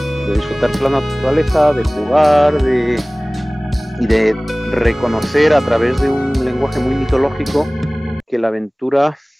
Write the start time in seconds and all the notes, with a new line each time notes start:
Already playing: C#2 C#3 B3 D#4 E4 B4 C#5 D#5 C#6
0.35 G#1 D#4 G#4, kick, closed hi-hat
0.72 B1 B2 A3 D#4 F#4 B4 F#5 D#6, snare, closed hi-hat, tambourine
1.10 closed hi-hat
1.47 F#4, kick, closed hi-hat, tambourine
1.83 E2 E3 G#3 D#4 F#4 D#5 F#5 G#5, kick, closed hi-hat, tambourine
1.88 B3 D#4 F#4
2.23 closed hi-hat, tambourine
2.59 B1, kick, closed hi-hat
2.96 B1 E3 G#3 F#4 F5, snare, closed hi-hat, tambourine
3.06 F#5
3.34 snare, closed hi-hat
3.72 kick, closed hi-hat, tambourine
4.09 A1 A2 A3 C#4 F#4 B4 E5 C#6, kick, closed hi-hat, tambourine
4.48 B4, closed hi-hat, tambourine
4.85 E1 B3 C#4 G#4, kick, closed hi-hat
5.20 E2 A3 C#4 F#4 G#4, snare, closed hi-hat, tambourine
5.59 closed hi-hat
5.97 F#4, kick, closed hi-hat, tambourine
6.32 G#1 G#2 A3 C4 F#4 G#4 C5 G#5 C6, kick, closed hi-hat, tambourine
6.72 closed hi-hat, tambourine
7.08 F#1, kick, closed hi-hat
7.44 D#2 A3 F#4 G#4, snare, tambourine
7.48 C5
7.83 high tom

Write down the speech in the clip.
de disfrutar la naturaleza, de jugar, de, y de reconocer a través de un lenguaje muy mitológico que la aventura,